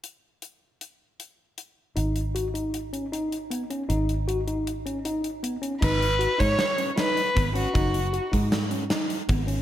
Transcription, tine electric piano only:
X:1
M:5/4
L:1/8
Q:1/4=156
K:G#m
V:1 name="Tine electric piano"
z8 z2 | D2 F D2 C D2 B, C | D2 F D2 C D2 B, C | D2 F D2 C D2 B, C |
D2 F D2 C D2 B, C |]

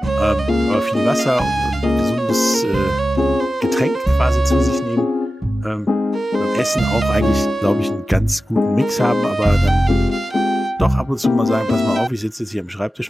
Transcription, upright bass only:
X:1
M:3/4
L:1/8
Q:"Swing" 1/4=134
K:Db
V:1 name="Upright bass" clef=bass
D,,4 z2 | D,,4 z2 | D,,4 z2 | D,,4 z2 |
[K:Ab] A,,, z4 z | D,,4 z2 | A,,, z4 z | F,,,4 z2 |
C,, z4 z |]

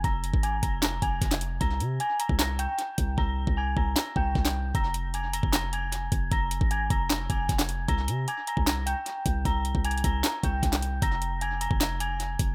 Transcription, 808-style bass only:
X:1
M:4/4
L:1/16
Q:1/4=153
K:Fdor
V:1 name="808-style bass" clef=bass
F,,,3 A,,,3 F,,,4 F,,,2 F,,,4 | C,,2 C,2 z3 C,,4 z3 C,,2 | C,,3 C,,3 C,,2 z2 C,,2 C,,4 | F,,,6- F,,, F,,,6- F,,, F,,,2 |
F,,,3 A,,,3 F,,,4 F,,,2 F,,,4 | C,,2 C,2 z3 C,,4 z3 C,,2 | C,,3 C,,3 C,,2 z2 C,,2 C,,4 | F,,,6- F,,, F,,,6- F,,, F,,,2 |]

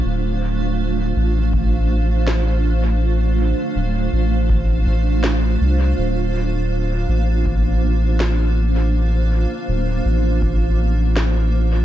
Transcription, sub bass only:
X:1
M:4/4
L:1/8
Q:1/4=81
K:Dm
V:1 name="Sub bass" clef=bass
D,,,3 A,,,4- A,,,- | A,,, z D,,, A,,,2 A,,,2 C,, | D,,,3 A,,,4- A,,,- | A,,, z D,,, A,,,4- A,,, |]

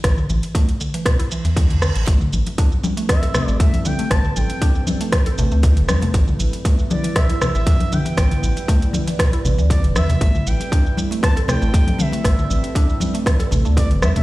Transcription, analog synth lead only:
X:1
M:4/4
L:1/16
Q:"Swing 16ths" 1/4=118
K:Am
V:1 name="Analog synth lead"
z16 | z8 e4 e2 g2 | a2 g4 z8 z2 | z6 d2 e3 e3 g2- |
g6 z6 d2 e2- | e2 g4 z2 a2 g4 e2- | e8- e2 z2 d2 e e |]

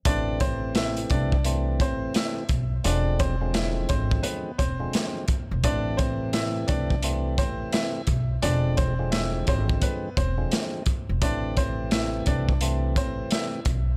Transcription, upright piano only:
X:1
M:4/4
L:1/16
Q:"Swing 16ths" 1/4=86
K:Am
V:1 name="Upright piano"
[Dd]2 [Cc]2 [Ee]2 [Dd]4 [Cc]2 [Ee]2 z2 | [Dd]2 [Cc]2 [Ee]2 [Cc]2 [B,B]2 [Cc]3 z3 | [Dd]2 [Cc]2 [Ee]2 [Dd]4 [Cc]2 [Ee]2 z2 | [Dd]2 [Cc]2 [Ee]2 [Cc]2 [B,B]2 [Cc]3 z3 |
[Dd]2 [Cc]2 [Ee]2 [Dd]4 [Cc]2 [Ee]2 z2 |]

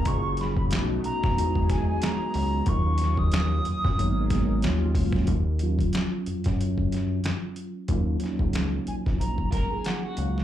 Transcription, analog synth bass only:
X:1
M:4/4
L:1/16
Q:"Swing 16ths" 1/4=92
K:Ebm
V:1 name="Analog synth bass" clef=bass
G,,,4 =B,,,2 B,,, B,,, =E,,4 z2 D,,2 | E,,6 G,, G,, A,,,4 E,,2 D,,2 | E,,4 z2 G,, G,,4- G,, z4 | E,,2 z D,,3 B,,, B,,, B,,,2 A,,, z3 D,,2 |]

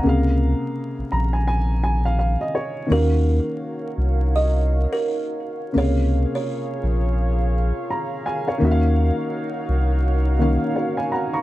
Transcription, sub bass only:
X:1
M:4/4
L:1/16
Q:"Swing 16ths" 1/4=84
K:Ebdor
V:1 name="Sub bass" clef=bass
D,,3 z2 B,,, B,,,6- B,,, z3 | E,,3 z3 C,,4- C,, z4 z | D,,3 z3 B,,,4- B,,, z4 z | E,,3 z3 C,,4- C,, z4 z |]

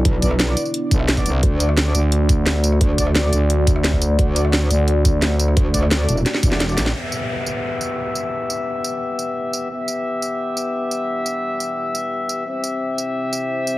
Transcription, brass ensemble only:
X:1
M:4/4
L:1/16
Q:1/4=174
K:Em
V:1 name="Brass ensemble"
z2 [B,Fd] z2 [B,Fd]2 z6 [B,Fd]2 z | z2 [A,Fd] z2 [A,Fd]2 z8 z | z2 [A,Fd] z2 [A,Fd]2 z8 z | z2 [A,Fd] z12 z |
z2 [A,Fd] z2 [A,Fd]2 z4 [A,Fd] z [A,Fd]2 z | [B,Ge]16- | [B,Ge]16 | [B,Ge]16- |
[B,Ge]16 | [CGe]16 |]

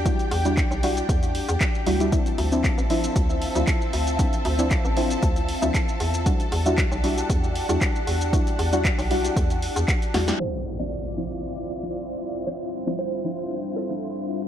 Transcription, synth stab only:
X:1
M:4/4
L:1/16
Q:"Swing 16ths" 1/4=116
K:Dm
V:1 name="Synth stab"
[G,DE^F] z2 [G,DEF] z2 [G,DEF]2 z6 [G,DEF] [G,DEG] | [F,CDE] z2 [F,CDE] z2 [F,CDE]2 z3 [F,CDE]2 z3 | [F,CDE] z2 [F,CDE] z2 [F,CDE]2 z3 [F,CDE]2 z3 | [G,DE^F] z2 [G,DEF] z2 [G,DEF]2 z3 [G,DEF]2 z3 |
[G,DE^F] z2 [G,DEF] z2 [G,DEF]2 z6 [G,DEF] [G,DEG] | F, z2 [F,CDE] z2 [F,CDE]2 z3 [F,CDE]2 z3 | [F,CDE] z2 [F,CDE] z2 [F,CDE]2 z3 [F,CDE]2 z3 |]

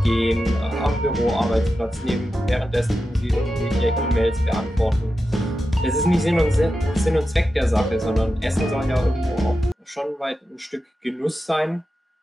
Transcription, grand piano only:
X:1
M:4/4
L:1/8
Q:"Swing" 1/4=148
K:Bbmix
V:1 name="Grand piano"
z3 [B,CDA] z4 | z3 [G,_DEF] z4 | z3 [B,CDA] z4 | z2 [B,CDA] z4 z |
[B,CDA] z6 [=A,EF=A] | z2 [=A,EFG] z4 z |]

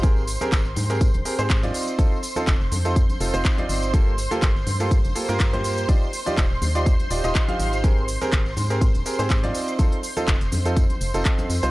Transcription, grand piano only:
X:1
M:4/4
L:1/16
Q:"Swing 16ths" 1/4=123
K:Fmix
V:1 name="Grand piano"
[CG_AB] z2 [CGAB] z3 [CGAB] z2 [CGAB] [CGAc]2 [CEFd]3 | [CEFA] z2 [CEFA] z3 [CEFA] z2 [CEFA] [CEFc]2 [CEFd]3 | [B,FGA] z2 [B,FGA] z3 [B,FGA] z2 [B,FGA] [B,FGB]2 [B,FGc]3 | [EFGd] z2 [EFGd] z3 [EFGd] z2 [EFGd] [EFGe]2 [EFGf]3 |
[CG_AB] z2 [CGAB] z3 [CGAB] z2 [CGAB] [CGAc]2 [CEFd]3 | [CEFA] z2 [CEFA] z3 [CEFA] z3 [CEFA] [EA]2 z [CEFc] |]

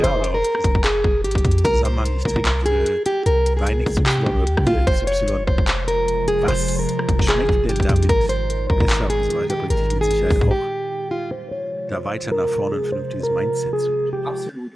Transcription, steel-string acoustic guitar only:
X:1
M:4/4
L:1/16
Q:1/4=149
K:Fm
V:1 name="Steel-string acoustic guitar"
c3 B4- B A4 G4 | B2 c4 B4 A4 G2 | B3 A4- A G6 F2 | c2 d4 c4 B4 A2 |
c3 B4- B A4 G4 | B2 c4 B4 A4 G2 | B3 A4- A G6 F2 | c2 d4 c4 B4 A2 |
c3 B4- B A4 G4 |]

